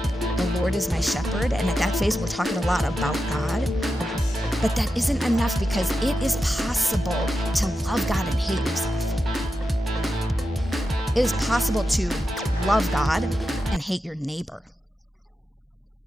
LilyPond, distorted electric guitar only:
\new Staff \with { instrumentName = "Distorted electric guitar" } { \time 4/4 \key a \minor \tempo 4 = 174 r8 <a e' a'>16 r8 <a e' a'>16 r2 <a e' a'>8 | r8 <a e' a'>16 r8 <a e' a'>16 r2 <a e' a'>8 | r8 <a e' a'>16 r8 <a e' a'>16 r2 <a e' a'>8 | r8 <a e' a'>16 r8 <a e' a'>16 r2 <a e' a'>8 |
r8 <a e' a'>16 r8 <a e' a'>16 r2 <a e' a'>8 | r8 <a e' a'>16 r8 <a e' a'>16 r2 <a e' a'>8 | r8 <a e' a'>16 r8 <a e' a'>16 r4 r16 <a e' a'>8 r8. | r8 <a e' a'>16 r8 <a e' a'>16 r2 <a e' a'>8 |
r8 <a e' a'>16 r8 <a e' a'>16 r2 <a e' a'>8 | r8 <a e' a'>16 r8 <a e' a'>16 r2 <a e' a'>8 | }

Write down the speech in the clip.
The Lord is my shepherd. And at that phase, we're talking a lot about God. But that isn't enough because it is possible to love God and hate yourself. It is possible to love God and hate your neighbor.